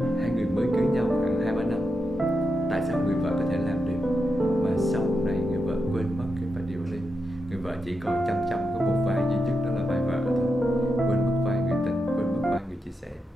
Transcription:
0.01 F3 A3 C4 D4 C5
0.57 B3 B4
0.73 A3 A4
1.10 D4 D5
2.20 D3 F3 C4 E4 E5
2.93 D3 F3 C4 D4 D5
3.30 C4 C5
4.03 B3 B4
4.40 D3 F3 A3 C4 A4
4.77 G3 G4
5.87 G2 F3 C4
8.07 F4 F5
8.80 C3 A3 E4 E5
9.17 D4 D5
9.89 C4 C5
10.26 B3 B4
10.62 A#3 A#4
10.98 C3 A#3 E4 E5
11.71 F3 A3 D4 D5
12.08 C4 C5
12.44 F4 F5

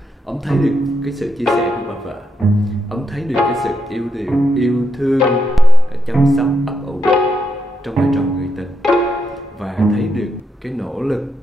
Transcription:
0.52 C#3
1.48 F4 G#4 C#5
2.42 G#2
3.36 F4 G#4 C#5
4.30 C#3
5.23 F#4 G#4 C5
6.15 C#3
7.07 F#4 G#4 C5
7.98 C#3
8.88 F4 G#4 C#5
9.79 G#2

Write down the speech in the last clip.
ông thấy được cái sự chia sẻ của bà vợ ông thấy được cái sự yêu điều yêu thương ờ, chăm sóc ấp ủ trong vai trò người tình và thấy được cái nỗ lực